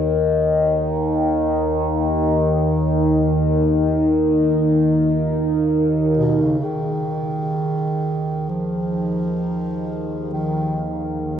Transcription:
Already playing: D#2 D#3 D#4 A#4
2.54 F5
6.17 B2
6.42 C#3
6.62 D#2 D#3 G#4
8.49 F3
10.33 D#3
11.21 D#3

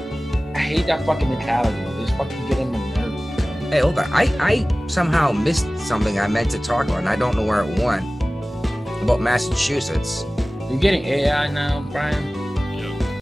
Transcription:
Already playing: D3 A3 F#4 A4
0.10 D2 A3 C#4 F#4 A4 C#5, open hi-hat
0.31 D3 A3 C#4 F#4 A4, kick, closed hi-hat
0.54 A3 C#4 F#4 A4, clap, open hi-hat
0.76 D3 A3 C#4 F#4 E5, kick, snare, clap, closed hi-hat
0.98 G1 A3 C#4 D4 F#4, open hi-hat
1.20 A1 A2 E3 G3 C#4 E4 G4 A4, kick, closed hi-hat
1.42 G3 C#4 G4 C#5, open hi-hat
1.53 G4 B4
1.64 G1 A2 E3 G3 C#4 E4 G4 A4 B4, kick, snare, clap, closed hi-hat
1.86 E1 G3 C#4 G4 A4 C#5, open hi-hat
2.08 E3 G3 C#4 E4 G4 A4, kick, closed hi-hat
2.29 G3 C#4 G4 B4, clap, open hi-hat
2.51 A2 E3 G3 C#4 G4 A4 C#5, kick, snare, clap, closed hi-hat
2.72 C#2 G3 C#4 G4 A4 B4, open hi-hat
2.95 D2 D3 A3 C#4 F#4 A4 D5, kick, closed hi-hat
3.16 A3 C#4 F#4, open hi-hat
3.28 D4 F#4
3.38 E2 D3 A3 C#4 F#4 A4, kick, snare, clap, closed hi-hat
3.60 D2 A3 C#4 D4 F#4, open hi-hat
3.82 D3 A3 C#4 F#4 A4, kick, closed hi-hat
4.04 D2 A3 C#4 D4 F#4, clap, open hi-hat
4.26 D3 A3 C#4 F#4, kick, snare, clap
4.48 C#2 A3 C#4 D4 F#4, mid tom
4.59 floor tom
4.70 D2 D3 A3 D4 F#4 B4, kick, closed hi-hat
4.91 A3 D4 F#4 A4, open hi-hat
5.03 D2
5.13 D3 A3 D4 F#4 A4, kick, snare, closed hi-hat
5.35 D2 A3 D4 E4 F#4 G4 B4, open hi-hat
5.57 E2 D3 A3 D4 F#4 A4, kick, closed hi-hat
5.79 D2 A3 D4 F#4 G4 A4, open hi-hat
6.00 A1 D3 A3 D4 F#4 A4 B4, kick, snare, closed hi-hat
6.22 G1 A3 D4 F#4 A4, open hi-hat
6.44 D2 D3 A3 D4 F#4 A4 B4, kick, closed hi-hat
6.66 A3 D4 F#4 A4, open hi-hat
6.77 D2
6.88 D3 A3 D4 F#4 A4 C#5, kick, snare, closed hi-hat
7.10 D2 A3 D4 F#4 G4 B4, open hi-hat
7.33 E2 D3 A3 D4 F#4 A4, kick, closed hi-hat
7.54 D2 A3 D4 F#4, open hi-hat
7.76 C#2 D3 A3 D4 F#4, kick, snare, closed hi-hat
7.98 B1 A3 D4 F#4 A4, open hi-hat
8.20 A1 A3 B3 E4 A4 B4 C#5, kick, closed hi-hat
8.41 E4 F#4 A4 C#5, open hi-hat
8.53 A1
8.63 A2 B3 E4 G4 A4 C#5, kick, snare, closed hi-hat
8.85 A1 E4 F#4 G4 A4 B4 C#5, open hi-hat
9.07 B1 A3 B3 E4 A4 C#5, kick, closed hi-hat
9.29 A1 E4 F#4 A4 C#5, open hi-hat
9.50 G1 B3 E4 G4 A4 B4 C#5, kick, snare, closed hi-hat
9.72 F#1 E4 F#4 A4 C#5, open hi-hat
9.94 A1 A3 B3 E4 A4 B4 C#5, kick, closed hi-hat
10.16 E4 G4 A4 B4 C#5, open hi-hat
10.27 A1
10.37 A2 B3 C#4 E4 F#4 A4 C#5, kick, snare, closed hi-hat
10.59 A1 E4 G4 A4 C#5, open hi-hat
10.82 C#2 A3 B3 E4 A4 C#5, kick, closed hi-hat
11.03 B1 E4 F#4 A4 C#5, open hi-hat
11.25 A1 B3 E4 A4 C#5, kick, snare, closed hi-hat
11.47 G1 G3 B3 D4 G4 B4, open hi-hat
11.69 G2 D3 G3 B3 D4 G4 B4, kick, closed hi-hat
11.90 G3 B3 D4 F#4 A4, open hi-hat
12.02 D2
12.12 G2 D3 G3 B3 D4 G4 A4, kick, snare, closed hi-hat
12.34 G2 G3 B3 D4 F#4 G4 B4, open hi-hat
12.56 G1 G2 D3 G3 B3 D4 G4 A4, kick, closed hi-hat
12.78 A1 G3 B3 D4 F#4 A4, open hi-hat
13.00 G1 D3 G3 B3 D4 G4 B4, kick, snare, closed hi-hat

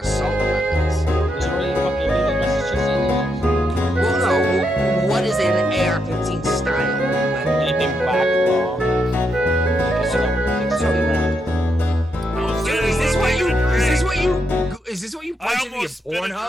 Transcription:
Already playing: G#4 C5
0.04 G#1 D#3 F#3 C4 D#4 G#4
0.25 C4 D#4 G#4
0.39 D#3 F#3 C4 D#4 G#4
0.72 D#2 D#3 F#3 C4 D#4 G#4
1.07 D#3 F#3 C4 D#4 G#4
1.27 G#4 B4
1.40 C#2 C#3 E3 B3 C#4 G#4
1.60 B3 C#4 G#4 C#5
1.75 C#3 E3 B3 C#4 G#4
2.05 G#1 C#3 E3 B3 B4
2.09 C#4 G#4 D#5
2.26 G#4 C#5
2.42 C#3 E3 B3 C#4 G#4
2.60 G#4 B4
2.73 C#2 C#3 G#3 B3 F4 G#4 C#5
2.95 B3 F4 G#4
3.08 C#2 C#3 G#3 B3 F4 G#4
3.41 D#2 C#3 G#3 B3 F4 G#4
3.75 F2 C#3 G#3 B3 F4 G#4
3.95 F#4 B4
4.09 F#2 C#3 E3 A3 C#4 F#4
4.29 A3 C#4 F#4 A4 C#5
4.43 C#3 E3 A3 C#4 F#4
4.62 C#5 E5
4.76 C#2 C#3 E3 A3 C#4 F#4
5.10 C#3 E3 A3 C#4 F#4
5.29 C5 D#5
5.43 G#2 D#3 F#3 C4 D#4 G#4
5.65 C4 D#4 G#4
5.77 G#1 D#3 F#3 C4 D#4 G#4
6.10 A1 D#3 F#3 C4 D#4 G#4
6.43 C2 D#3 F#3 C4 D#4 G#4
6.65 G#4 B4
6.77 C#2 C#3 E3 B3 C#4 G#4
6.98 B3 C#4 G#4 C#5
7.12 C#3 E3 B3 C#4 G#4
7.44 D#2 C#3 E3 B3 C#4 G#4 B4 D#5
7.64 G#4 C#5
7.77 E2 C#3 E3 B3 C#4 G#4
7.97 G#4 B4
8.10 F#2 C#3 E3 A3 C#4 A4 C#5
8.14 F#4
8.33 A3 C#4 F#4
8.46 C#3 E3 A3 C#4 F#4
8.77 B1 B2 F#3 A3 D#4 F#4 A4
9.12 B2 F#3 A3 D#4 F#4
9.30 G#4 B4
9.45 E2 E3 B3 C#4 G#4
9.64 B3 C#4 G#4 A4 C#5
9.78 A1 E3 B3 C#4 G#4
9.89 B4 D#5
9.99 A4 C#5
10.11 B1 E3 B3 C#4 G#4 B4
10.23 A4 C#5
10.35 G#4 B4
10.46 C#2 E3 B3 C#4 G#4
10.57 A4 C#5
10.68 B4 D#5
10.80 D#2 D#3 F#3 C#4 D#4 A4 C#5
11.00 C#4 D#4 A4
11.13 D#3 F#3 C#4 D#4 A4
11.46 E2 E3 B3 D4 G#4
11.79 E3 B3 D4 G#4
12.13 A1 E3 G3 C4 E4 A4
12.33 C4 E4 G4 A4
12.47 E3 G3 C4 E4 A4
12.67 E4 A4
12.80 E1 E3 G3 C4 E4 A4
13.01 A4 C5
13.15 E3 G3 C4 E4 A4
13.35 F#4 B4
13.48 B1 B2 F#3 A3 D#4 F#4
13.69 A3 D#4 F#4
13.82 B2 F#3 A3 D#4 F#4
14.15 F#1 B2 F#3 A3 D#4 F#4
14.49 B2 F#3 A3 D#4 F#4

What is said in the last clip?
assault weapons. It's already fucking legal in Massachusetts, anyways. Well, no. What is an AR-15 style weapon? Anything black, long, it can hold up to 16 so- rounds. Don't say Dude, that is while this I'm what you? Is this what you? Is this what you I punch into your almost spit a Pornhub?